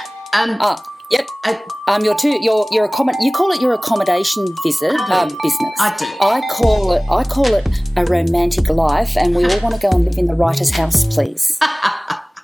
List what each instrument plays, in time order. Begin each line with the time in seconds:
0.05 synth bell D6, closed hi-hat
0.26 closed hi-hat
0.36 synth bell C#6
0.67 synth bell D6, closed hi-hat
0.77 closed hi-hat
0.87 synth bell D6
1.18 closed hi-hat
1.28 synth bell C#6, closed hi-hat
1.49 closed hi-hat
1.70 synth bell D6, closed hi-hat
2.01 closed hi-hat
2.11 synth bell A5
2.31 synth bell A5, closed hi-hat
2.52 closed hi-hat
2.57 closed hi-hat
2.62 closed hi-hat
2.67 closed hi-hat
2.72 synth bell A#5
2.92 synth bell A5, closed hi-hat
3.13 synth bell G5, closed hi-hat
3.34 synth bell D6, closed hi-hat
3.55 closed hi-hat
3.64 synth bell C#6
3.96 synth bell D6, closed hi-hat
4.06 closed hi-hat
4.16 synth bell D6
4.47 closed hi-hat
4.57 synth bell C#6, closed hi-hat
4.78 closed hi-hat
4.98 synth bell D6, closed hi-hat
5.30 closed hi-hat
5.40 synth bell A5
5.60 synth bell A5, closed hi-hat
5.81 closed hi-hat
6.01 synth bell A#5
6.22 synth bell A5
6.42 synth bell G5
6.63 808-style bass D1, kick, closed hi-hat, crash
6.84 closed hi-hat
7.14 808-style bass F1
7.25 closed hi-hat
7.35 closed hi-hat
7.45 clap
7.66 808-style bass D1, kick
7.76 closed hi-hat
7.86 closed hi-hat
8.07 808-style bass F2, cross-stick, closed hi-hat
8.27 closed hi-hat
8.32 808-style bass D1
8.58 808-style bass D1, kick, closed hi-hat
8.89 closed hi-hat
9.10 closed hi-hat
9.15 closed hi-hat
9.20 closed hi-hat
9.25 closed hi-hat
9.50 clap, closed hi-hat
9.71 cross-stick, open hi-hat
9.92 808-style bass A1, kick, closed hi-hat
10.12 closed hi-hat
10.43 808-style bass C#3
10.53 closed hi-hat
10.63 closed hi-hat
10.69 808-style bass A1
10.74 clap
10.94 808-style bass A2, kick
11.04 closed hi-hat
11.14 closed hi-hat